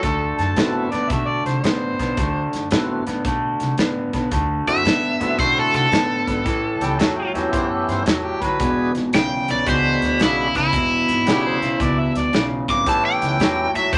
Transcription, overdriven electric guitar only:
Already playing: A4
4.69 E5
5.40 C5
5.59 A4
5.76 A4
9.15 G5
9.51 D5
9.69 C5
10.23 E4
10.57 E4
12.70 D6
12.89 A5
13.05 G5
13.76 E5
13.93 C5

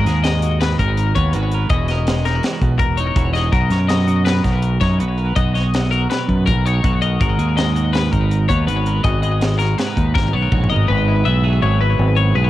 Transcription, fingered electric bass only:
0.05 D#2
0.79 G#1
1.16 D#2
1.34 G#1
1.70 E1
2.61 B1
2.79 E1
3.16 E1
3.52 B1
3.70 F#2
4.45 B1
4.81 F#2
5.00 B1
5.36 B1
6.28 F#2
6.48 B1
6.84 B1
7.21 G#1
7.39 D#2
8.13 G#1
8.50 D#2
8.67 G#1
9.04 G#1
9.97 D#2
10.16 G#1
10.34 B1
10.52 A#1
10.71 G#1
10.90 G#1
11.26 B1
11.62 G#1
11.99 G#1
12.35 B1

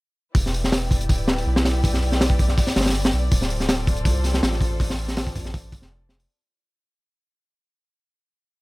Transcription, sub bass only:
0.35 E1
1.09 D1
1.47 B1
2.76 G1
3.13 B1
3.32 D1
4.05 C2
4.43 A1
5.72 G1
5.82 F1

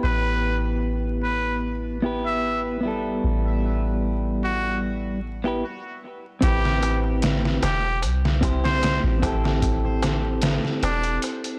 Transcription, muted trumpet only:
0.04 B4
1.23 B4
2.26 E5
4.44 F#4
6.44 G4
7.65 G4
8.65 C5
10.84 D4

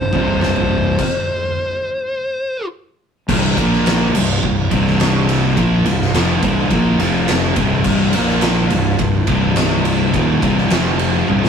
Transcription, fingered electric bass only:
Already playing: C1
0.13 C1
3.29 C1
3.58 A#1
4.15 C1
4.44 C1
4.71 C1
5.57 A#1
5.85 C1
6.14 F1
6.43 C1
6.71 A#1
7.00 F1
7.57 C1
7.85 C1
8.13 A#1
8.71 C1
8.99 C1
9.27 C1
10.14 D#1
10.43 C1
10.70 F1
11.28 C1

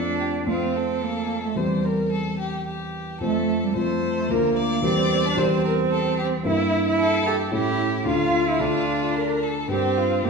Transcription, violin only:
Already playing: A4
0.20 G4
0.48 F4
0.76 A4
1.57 C5
1.85 A#4
2.12 A4
2.39 G4
2.67 G4
3.21 A4
3.76 C5
4.30 A#4
4.57 D5
5.38 C5
5.65 A#4
5.92 A4
6.19 G4
6.46 E4
7.00 A4
7.26 G4
7.53 E4
8.07 F4
9.15 A#4
9.43 A4
9.70 G4
9.97 F4
10.24 G4

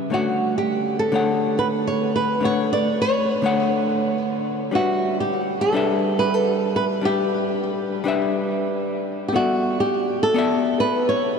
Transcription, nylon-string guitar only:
0.14 F#4
0.58 G4
0.99 A4
1.59 B4
1.87 C#5
2.16 B4
2.45 C#5
2.73 D5
3.02 C#5
4.75 F#4
5.20 G4
5.61 A4
6.19 B4
6.34 A4
6.76 B4
7.05 G4
9.28 G4
9.36 F#4
9.80 G4
10.23 A4
10.80 B4
11.09 C#5

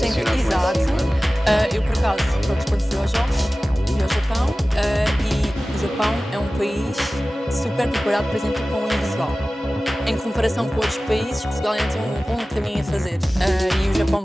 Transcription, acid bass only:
0.03 C#2
0.16 G#2
0.27 C#2
0.40 C#2
0.51 D#2
0.75 C#2
0.88 G#2
0.99 C#3
1.12 C#2
1.23 C#2
1.47 C#2
1.60 G#2
1.71 C#2
1.84 C#2
1.95 D#2
2.19 C#2
2.32 G#2
2.43 C#3
2.56 C#2
2.67 C#2
2.91 C#2
3.04 G#2
3.15 C#2
3.28 C#2
3.39 D#2
3.63 C#2
3.76 G#2
3.87 C#3
4.00 C#2
4.11 C#2
4.35 C#2
4.48 G#2
4.59 C#2
4.72 C#2
4.83 C#2
4.96 E3
5.07 C#2
5.20 B2
5.31 C#3
5.44 C#2
5.55 C#2
5.68 C#2
5.79 D#2
6.03 C#2
6.16 G#2
6.27 C#3
6.40 C#2
6.51 C#2
6.75 C#2
6.88 G#2
6.99 C#2
7.12 C#2
7.23 D#2
7.47 C#2
7.60 G#2
7.71 C#3
7.84 C#2
7.95 C#2
8.19 C#2
8.32 G#2
8.43 C#2
8.56 C#2
8.67 D#2
8.91 C#2
9.04 G#2
9.15 C#3
9.28 C#2
9.39 C#2
9.63 C#2
9.76 G#2
9.87 C#2
10.00 C#2
10.11 D#2
10.35 C#2
10.48 G#2
10.59 C#3
10.72 C#2
10.83 C#2
11.07 C#2
11.20 G#2
11.31 C#2
11.44 C#2
11.55 D#2
11.79 C#2
11.92 G#2
12.03 C#3
12.16 C#2
12.27 C#2
12.51 C#2
12.64 G#2
12.75 C#2
12.88 C#2
12.99 D#2
13.23 C#2
13.36 C#2
13.47 D#2
13.71 C#2
13.84 G#2
13.95 C#3
14.08 C#2

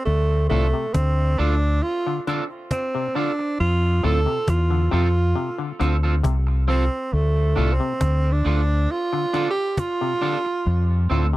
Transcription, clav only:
0.50 A2
0.74 C3
2.07 D3
2.27 D3
2.95 C3
3.16 D3
4.04 A2
4.26 C3
4.70 D3
4.91 C3
5.36 C3
5.58 D3
5.80 D3
6.24 C3
6.68 F3
7.56 A2
7.80 C3
9.13 D3
9.34 D3
10.01 C3
10.22 D3
11.11 A2
11.33 C3

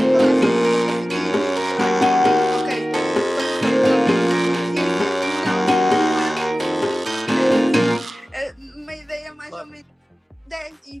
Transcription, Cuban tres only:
Already playing: C5
0.19 F4
0.64 A#4
1.10 C#5
1.56 A#4
2.02 D#5
2.25 D#4
2.71 A#4
2.94 A4
3.40 D#4
3.63 C5
3.86 F4
4.31 A#4
4.77 C#5
5.22 A#4
5.68 D#5
5.91 D#4
6.37 A#4
6.60 A4
7.06 D#4
7.29 C5
7.52 F4
7.74 A#3 F4 A#4

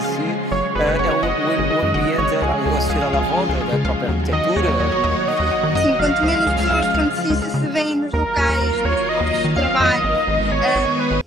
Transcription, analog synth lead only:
Already playing: G#4
0.51 C#5
0.75 B4
0.99 C#5
1.23 D#5
2.18 C#5
2.42 G#4
4.32 D#5
4.56 C#5
5.28 D#5
5.75 D#5
5.99 F5
8.13 A#4
8.85 C#5
9.09 D#5
9.33 D#5
9.56 F5
9.80 D#5
10.51 C#5
10.99 B4

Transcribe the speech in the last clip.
si, eh, é o, o- o ambiente, a, sociedade à volta, a própria arquitetura. eh, Sim, quanto menos pessoas com deficiência se veem nos locais, nos postos de trabalho, ahm,